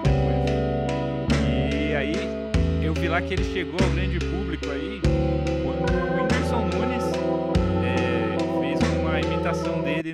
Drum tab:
RD |xxxxxxxxxxxx|xxxxxxxxxxxx|
SD |---o-o---o--|---o-----o--|
BD |o-----o-o---|o-o---o-----|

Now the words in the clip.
depois. E aí, eu vi lá que ele chegou ao grande público aí, quando o Whindersson Nunes é, fez uma imitação dele